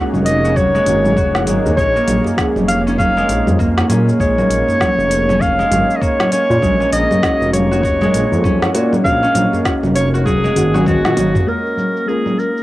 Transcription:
Already playing: G#3 A#3 C#4 D#4 F#4 G#4 C#5
0.14 F1, djembe tone, low conga, shaker
0.26 D#5, closed hi-hat, shaker
0.44 F#4, shaker
0.56 F#4 C#5, kick, low conga, shaker
0.75 G#3, djembe tone, shaker
0.85 G#1 G#3 C#4 F#4, closed hi-hat, djembe bass, shaker
1.03 G#3 C#4 G#4, djembe tone, low conga, shaker
1.17 F1 F#4, kick, shaker
1.35 snare, djembe tone, shaker
1.47 G#1 G#3, closed hi-hat, low conga, shaker
1.65 D#2, djembe bass, shaker
1.76 A#1 F3 G#3 A#3 C#4 G#4 C#5, kick, shaker
1.96 A#3, djembe slap, shaker
2.08 A#1, closed hi-hat, low conga, shaker
2.24 djembe slap, djembe bass, shaker
2.36 F3 G#3 A#3 C#4, kick, snare, shaker
2.40 G#4
2.56 F1, djembe tone, low conga, shaker
2.68 F5, closed hi-hat, shaker
2.87 C#4, shaker
2.99 C#4 F5, kick, low conga, shaker
3.17 G#3, djembe slap, shaker
3.29 A#1, closed hi-hat, djembe tone, shaker
3.47 F2, low conga, djembe bass, shaker
3.59 A#3, kick, shaker
3.78 snare, djembe bass, shaker
3.89 A#2 C#4, closed hi-hat, low conga, shaker
4.08 djembe tone, shaker
4.19 A#1 F3 G#3 A#3 C#4 G#4 C#5, kick, shaker
4.38 A#3, djembe slap, low conga, shaker
4.50 A#1, closed hi-hat, shaker
4.68 djembe slap, djembe bass, shaker
4.79 F3 G#3 A#3 C#4 G#4, kick, snare, low conga, shaker
4.98 F1, djembe tone, shaker
5.11 closed hi-hat, shaker
5.29 C#4, low conga, shaker
5.41 C#4 F5, kick, shaker
5.59 G#3, djembe tone, shaker
5.71 G#1, closed hi-hat, djembe bass, low conga, shaker
5.91 shaker
5.96 D#5
6.01 A#3 C#5, kick, shaker
6.20 snare, djembe tone, low conga, shaker
6.32 C#4 C#5, closed hi-hat, djembe tone, shaker
6.50 A#2, djembe bass, shaker
6.61 A#1 G#3 A#3 C#4 F#4, kick, low conga, shaker
6.80 C#4, djembe slap, shaker
6.92 A#1 D#5, closed hi-hat, djembe slap, shaker
7.11 djembe slap, low conga, djembe bass, shaker
7.21 G#3 C#4 F#4, kick, snare, shaker
7.41 F1, djembe tone, shaker
7.53 C#5, closed hi-hat, low conga, shaker
7.71 F#4, shaker
7.83 F#4, kick, shaker
8.01 G#3, djembe slap, low conga, shaker
8.14 A#1, closed hi-hat, djembe tone, shaker
8.32 F2, djembe bass, shaker
8.44 C#4, kick, low conga, shaker
8.62 snare, djembe bass, shaker
8.74 A#2 F#4, closed hi-hat, shaker
8.93 djembe tone, low conga, shaker
9.04 A#1 G#3 C#4 F#4 F5, kick, shaker
9.23 C#4, djembe slap, shaker
9.35 A#1, closed hi-hat, djembe slap, low conga, shaker
9.53 djembe slap, djembe bass, shaker
9.63 G#3 C#4, kick, snare, shaker
9.67 F#4
9.83 F1, djembe tone, low conga, shaker
9.96 C#5, closed hi-hat, shaker
10.14 F#4, shaker
10.26 F#4 G#4, kick, low conga, shaker
10.44 G#3, djembe tone, shaker
10.55 G#1 G#3 C#4 F#4, closed hi-hat, djembe bass, shaker
10.72 G#3 C#4 F#4 G#4, low conga, shaker
10.86 G#3 F#4, kick, high tom, shaker
11.05 A#2, snare, high tom, djembe tone, shaker
11.17 G#1 C#4, closed hi-hat, djembe tone, low conga, shaker
11.34 mid tom, djembe bass, shaker
11.46 G#3 A#3 C#4 F4 A#4, shaker
11.66 shaker
11.77 low conga, shaker
11.97 D#4, shaker
12.06 G#3 A#3 C#4 F4 G#4 A#4, shaker
12.26 low conga, shaker
12.39 A#4, shaker
12.57 shaker

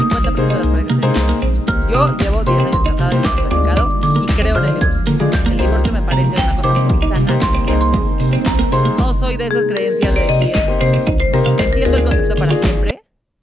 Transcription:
Already playing: C3 G#3 A#3 D#4 G#4 C5
0.00 D#6
0.11 C2 D#6, kick, snare, clap, closed hi-hat, shaker
0.24 C4, shaker
0.37 C3 A#3 D#4 G#4 C5, muted clean electric guitar stroke, closed hi-hat, shaker
0.50 D#4, shaker
0.63 C2, muted clean electric guitar stroke, closed hi-hat, shaker
0.77 shaker
0.90 C3 A#3, closed hi-hat, shaker
1.02 C3 G#3 A#3 D#4 G#4 C5, shaker
1.15 C2, muted clean electric guitar stroke, snare, clap, closed hi-hat, shaker
1.29 A#3, shaker
1.42 A#1 C4, closed hi-hat, shaker
1.55 shaker
1.68 C2 G3 A#3 D#4 G4 C5 F6, kick, closed hi-hat, shaker
1.81 shaker
1.94 C3 C4 D#6, closed hi-hat, shaker
2.07 muted clean electric guitar stroke, shaker
2.20 C2 C4, kick, snare, clap, closed hi-hat, shaker
2.34 muted clean electric guitar stroke, shaker
2.46 C3 A#3 D#4 G4 C5 C6, closed hi-hat, shaker
2.60 C4, shaker
2.72 C2 C6, kick, closed hi-hat, shaker
2.86 D#4, shaker
2.98 C3, muted clean electric guitar stroke, clap, closed hi-hat, shaker
3.12 C3 A#3 D#4 G4 C5, shaker
3.24 C2 D6, muted clean electric guitar stroke, kick, snare, clap, closed hi-hat, shaker
3.38 C4, shaker
3.50 D2 D3 F3 G#3 C4 D4 F4 D5 D6, closed hi-hat, shaker
3.64 shaker
3.77 D4 D6, kick, closed hi-hat, shaker
3.90 shaker
4.03 D3 D6, muted clean electric guitar stroke, open hi-hat, shaker
4.16 A#3, shaker
4.29 D2, kick, snare, clap, closed hi-hat, shaker
4.42 C4, shaker
4.55 D3 G#3 D4 F4 C5 F6, muted clean electric guitar stroke, open hi-hat, shaker
4.68 D4, shaker
4.81 D2 G#6, muted clean electric guitar stroke, kick, closed hi-hat, shaker
4.94 shaker
5.07 D3 A#3, clap, open hi-hat, shaker
5.20 D3 G#3 D4 F4 D5, shaker
5.33 D2 G6, muted clean electric guitar stroke, kick, snare, clap, closed hi-hat, shaker
5.46 A#3, shaker
5.59 C2 C3 G3 A#3 C4 D#4 G4 C5, open hi-hat, shaker
5.72 shaker
5.85 A#3, kick, closed hi-hat, swell, shaker
5.98 shaker
6.11 C3 C4 A#5, open hi-hat, shaker
6.24 muted clean electric guitar stroke, shaker
6.37 C2 C4 G5, kick, snare, clap, closed hi-hat, shaker
6.50 muted clean electric guitar stroke, shaker
6.63 C3 A#3 D#4 G4 C5 D6, open hi-hat, shaker
6.76 C4, shaker
6.89 C2, kick, closed hi-hat, shaker
7.02 D#4, shaker
7.15 C3, muted clean electric guitar stroke, clap, open hi-hat, shaker
7.29 C3 A#3 D#4 G4 C5, shaker
7.41 C2 C6, muted clean electric guitar stroke, kick, snare, clap, closed hi-hat, shaker
7.55 C4, shaker
7.68 C2 A#3 C4 D#4 G#4 C5, open hi-hat, shaker
7.81 C6, shaker
7.94 G#3, kick, closed hi-hat, shaker
8.07 shaker
8.20 C3, muted clean electric guitar stroke, open hi-hat, shaker
8.33 C4, shaker
8.46 C2 A#5, kick, snare, clap, closed hi-hat, shaker
8.59 A#3, shaker
8.72 C3 A#3 D#4 G#4 C5 C6, muted clean electric guitar stroke, open hi-hat, shaker
8.85 A#3, shaker
8.98 kick, snare
9.51 G#4
9.77 A#4
10.02 C2 C3 G3 A#3 C4 D#4 G4 C5, kick, closed hi-hat, crash, shaker
10.16 D5, shaker
10.29 C3 D#5, muted clean electric guitar stroke, open hi-hat, shaker
10.42 D#4, shaker
10.55 G1 D#5, muted clean electric guitar stroke, kick, snare, clap, closed hi-hat, shaker
10.68 A#3 C4 D#4 G4 C5, shaker
10.81 C3 C4 C5, open hi-hat, shaker
10.94 C4, shaker
11.07 C2 D#4, kick, closed hi-hat, shaker
11.20 C5, muted clean electric guitar stroke, shaker
11.33 C3 A#3 C4 D#4 G4 A#4 C5, open hi-hat, shaker
11.46 C3 F4, shaker
11.59 C2 D#4 C5, kick, snare, clap, closed hi-hat, shaker
11.72 A#4, shaker
11.85 D2 D3 F3 G#3 D4 F4 G#4 A#4, muted clean electric guitar stroke, open hi-hat, shaker
11.98 C4, shaker
12.11 D4 G#4, kick, closed hi-hat, shaker
12.25 shaker
12.37 D3, muted clean electric guitar stroke, open hi-hat, shaker
12.50 D4 F4 G#4, shaker
12.63 G#1, muted clean electric guitar stroke, kick, snare, clap, closed hi-hat, shaker
12.77 shaker

